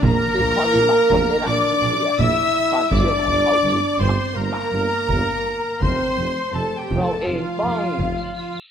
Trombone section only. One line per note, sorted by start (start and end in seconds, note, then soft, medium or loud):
0.01 1.46 A#3 loud
1.46 2.18 D4 medium
2.19 2.91 E4 medium
2.90 3.97 D4 medium
4.00 4.36 C4 medium
4.34 5.80 A#3 medium
5.80 6.37 C4 medium
6.54 6.77 A3 medium
6.77 7.01 G3 medium
7.00 7.25 A3 medium
7.24 8.31 F3 medium
8.34 8.60 F3 soft